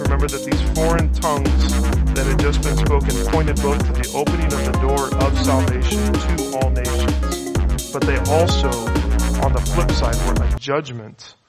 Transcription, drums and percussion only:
0.05 kick, closed hi-hat, shaker
0.20 closed hi-hat, shaker
0.29 open hi-hat, shaker
0.43 closed hi-hat, shaker
0.52 kick, snare, closed hi-hat, shaker
0.67 closed hi-hat, shaker
0.75 open hi-hat, shaker
0.90 closed hi-hat, shaker
0.99 kick, closed hi-hat, shaker
1.14 shaker
1.22 open hi-hat, shaker
1.37 kick, closed hi-hat, shaker
1.45 kick, snare, closed hi-hat, shaker
1.60 shaker
1.69 open hi-hat, shaker
1.84 shaker
1.93 kick, closed hi-hat, shaker
2.07 closed hi-hat, shaker
2.16 open hi-hat, shaker
2.30 closed hi-hat, shaker
2.39 kick, snare, closed hi-hat, shaker
2.54 snare, closed hi-hat, shaker
2.63 open hi-hat, shaker
2.77 closed hi-hat, shaker
2.86 kick, closed hi-hat, shaker
3.01 closed hi-hat, shaker
3.10 open hi-hat, shaker
3.24 closed hi-hat, shaker
3.33 kick, snare, closed hi-hat, shaker
3.48 kick, closed hi-hat, shaker
3.57 open hi-hat, shaker
3.71 shaker
3.80 kick, closed hi-hat, shaker
3.95 closed hi-hat, shaker
4.04 open hi-hat, shaker
4.18 closed hi-hat, shaker
4.27 kick, snare, closed hi-hat, shaker
4.42 closed hi-hat, shaker
4.50 open hi-hat, shaker
4.65 closed hi-hat, shaker
4.74 kick, closed hi-hat, shaker
4.89 shaker
4.97 open hi-hat, shaker
5.12 kick, closed hi-hat, shaker
5.21 kick, snare, closed hi-hat, shaker
5.36 shaker
5.44 open hi-hat, shaker
5.59 shaker
5.68 kick, closed hi-hat, shaker
5.82 closed hi-hat, shaker
5.91 open hi-hat, shaker
6.05 closed hi-hat, shaker
6.14 kick, snare, closed hi-hat, shaker
6.29 snare, closed hi-hat, shaker
6.38 open hi-hat, shaker
6.52 closed hi-hat, shaker
6.61 kick, closed hi-hat, shaker
6.76 closed hi-hat, shaker
6.85 open hi-hat, shaker
6.99 closed hi-hat, shaker
7.08 kick, snare, closed hi-hat, shaker
7.23 closed hi-hat, shaker
7.32 open hi-hat, shaker
7.46 shaker
7.55 kick, closed hi-hat, shaker
7.69 closed hi-hat, shaker
7.78 open hi-hat, shaker
7.93 closed hi-hat, shaker
8.02 kick, snare, closed hi-hat, shaker
8.16 closed hi-hat, shaker
8.25 open hi-hat, shaker
8.40 closed hi-hat, shaker
8.49 kick, closed hi-hat, shaker
8.64 shaker
8.72 open hi-hat, shaker
8.87 kick, closed hi-hat, shaker
8.95 kick, snare, closed hi-hat, shaker
9.10 shaker
9.19 open hi-hat, shaker
9.34 shaker
9.43 kick, closed hi-hat, shaker
9.57 open hi-hat, shaker
9.66 open hi-hat, shaker
9.80 closed hi-hat, shaker
9.89 kick, snare, closed hi-hat, shaker
10.03 snare, closed hi-hat, shaker
10.13 open hi-hat, shaker
10.27 closed hi-hat, shaker
10.36 kick, closed hi-hat, shaker
10.51 closed hi-hat, shaker

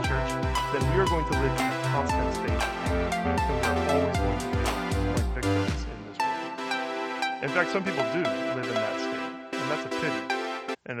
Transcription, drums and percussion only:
0.04 kick, closed hi-hat, tambourine
0.30 closed hi-hat, tambourine
0.43 kick
0.55 clap, closed hi-hat, tambourine
0.81 kick, closed hi-hat, tambourine
1.07 kick, closed hi-hat, tambourine
1.32 kick, closed hi-hat, tambourine
1.58 clap, closed hi-hat, tambourine
1.84 closed hi-hat, tambourine
2.09 kick, closed hi-hat, tambourine
2.35 closed hi-hat, tambourine
2.48 kick
2.60 clap, closed hi-hat, tambourine
2.86 kick, closed hi-hat, tambourine
3.12 closed hi-hat, tambourine
3.38 kick, closed hi-hat, tambourine
3.63 clap, closed hi-hat, tambourine
3.89 closed hi-hat, tambourine
4.14 kick, closed hi-hat, tambourine
4.40 closed hi-hat, tambourine
4.53 kick
4.66 clap, closed hi-hat, tambourine
4.91 kick, closed hi-hat, tambourine
5.17 kick, closed hi-hat, tambourine
5.43 closed hi-hat, tambourine
5.68 kick, snare

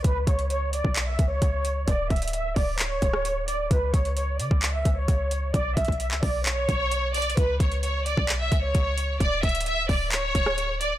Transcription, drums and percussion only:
0.04 kick, closed hi-hat
0.27 kick, closed hi-hat
0.39 closed hi-hat
0.50 closed hi-hat
0.73 closed hi-hat
0.85 kick
0.96 clap, closed hi-hat
1.19 kick, closed hi-hat
1.42 kick, closed hi-hat
1.65 closed hi-hat
1.88 kick, closed hi-hat
2.10 kick, closed hi-hat
2.16 closed hi-hat
2.22 closed hi-hat
2.28 closed hi-hat
2.33 closed hi-hat
2.56 kick, open hi-hat
2.79 clap, closed hi-hat
3.02 kick, closed hi-hat
3.13 cross-stick
3.25 closed hi-hat
3.48 closed hi-hat
3.71 kick, closed hi-hat
3.94 kick, closed hi-hat
4.05 closed hi-hat
4.17 closed hi-hat
4.40 closed hi-hat
4.51 kick
4.62 clap, closed hi-hat
4.85 kick, closed hi-hat
5.08 kick, closed hi-hat
5.31 closed hi-hat
5.54 kick, closed hi-hat
5.77 kick, closed hi-hat
5.85 kick, closed hi-hat
5.92 closed hi-hat
6.00 closed hi-hat
6.11 clap
6.23 kick, open hi-hat
6.46 clap, closed hi-hat
6.69 kick, closed hi-hat
6.91 closed hi-hat
7.14 closed hi-hat, open hi-hat
7.22 closed hi-hat
7.30 closed hi-hat
7.37 kick, closed hi-hat
7.60 kick, closed hi-hat
7.72 closed hi-hat
7.83 closed hi-hat
8.06 closed hi-hat
8.17 kick
8.29 clap, closed hi-hat
8.52 kick, closed hi-hat
8.75 kick, closed hi-hat
8.98 closed hi-hat
9.20 kick, closed hi-hat
9.43 kick, closed hi-hat
9.49 closed hi-hat
9.55 closed hi-hat
9.61 closed hi-hat
9.66 closed hi-hat
9.89 kick, open hi-hat
10.12 clap, closed hi-hat
10.35 kick, closed hi-hat
10.46 cross-stick
10.58 closed hi-hat
10.81 closed hi-hat

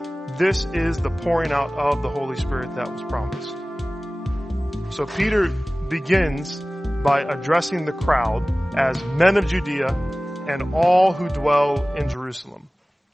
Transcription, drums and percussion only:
0.04 closed hi-hat
0.28 closed hi-hat
0.51 kick, closed hi-hat
0.75 closed hi-hat
0.98 kick, closed hi-hat
1.22 closed hi-hat
1.45 snare, closed hi-hat
1.69 closed hi-hat
1.92 closed hi-hat
2.16 closed hi-hat
2.39 kick, closed hi-hat
2.63 closed hi-hat
2.86 closed hi-hat
3.09 closed hi-hat
3.33 snare, closed hi-hat
3.56 closed hi-hat
3.79 kick, closed hi-hat
4.03 closed hi-hat
4.26 kick, closed hi-hat
4.50 closed hi-hat
4.73 closed hi-hat
4.97 closed hi-hat
5.20 snare, closed hi-hat
5.44 closed hi-hat
5.67 closed hi-hat
5.91 closed hi-hat
6.14 kick, closed hi-hat
6.38 closed hi-hat
6.61 closed hi-hat
6.84 closed hi-hat
7.08 snare, closed hi-hat
7.31 closed hi-hat
7.55 closed hi-hat
7.78 closed hi-hat
8.01 kick, closed hi-hat
8.25 closed hi-hat
8.48 kick, closed hi-hat
8.72 closed hi-hat
8.95 snare, closed hi-hat
9.19 closed hi-hat
9.42 closed hi-hat
9.66 closed hi-hat
9.89 kick, closed hi-hat
10.13 closed hi-hat
10.36 closed hi-hat
10.60 closed hi-hat
10.83 snare, closed hi-hat
11.07 closed hi-hat
11.29 kick, closed hi-hat
11.53 closed hi-hat
11.76 kick, closed hi-hat
12.00 closed hi-hat

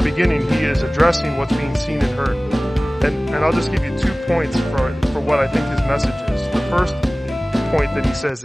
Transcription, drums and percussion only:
0.00 kick, snare
0.24 kick, ride, muted conga, high conga
0.39 snare
0.49 snare, ride, high conga
0.63 high conga
0.74 kick, ride, low conga
0.99 kick, snare, ride, low conga
1.25 ride, muted conga, high conga
1.50 snare, ride, muted conga
1.64 high conga, low conga
1.75 kick, ride, muted conga
2.00 kick, snare, ride, muted conga
2.26 kick, ride, high conga
2.51 snare, ride, muted conga, high conga
2.64 high conga
2.76 kick, ride, muted conga, low conga
3.00 kick, snare, ride, muted conga, low conga
3.27 ride, high conga
3.52 snare, ride, muted conga
3.65 high conga, low conga
3.77 kick, ride
4.02 kick, snare, ride, muted conga
4.28 ride, high conga
4.42 snare
4.53 snare, ride, muted conga, high conga
4.66 high conga
4.78 kick, ride, muted conga, low conga
5.03 kick, snare, ride, muted conga, low conga
5.29 ride, muted conga, high conga
5.53 snare, ride
5.67 high conga, low conga
5.78 kick, ride
6.03 kick, snare, ride, muted conga
6.27 kick, ride, muted conga, high conga
6.42 snare
6.52 snare, ride, muted conga, high conga
6.67 high conga
6.78 kick, ride, muted conga, low conga
7.03 kick, snare, ride, muted conga, low conga
7.28 ride, muted conga, high conga
7.53 snare, ride, muted conga
7.66 high conga, low conga
7.78 kick, ride, muted conga
8.04 kick, snare, ride

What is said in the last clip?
beginning, he is addressing what's being seen and heard. And, and I'll just give you two points for, for what I think his message is. The first point that he says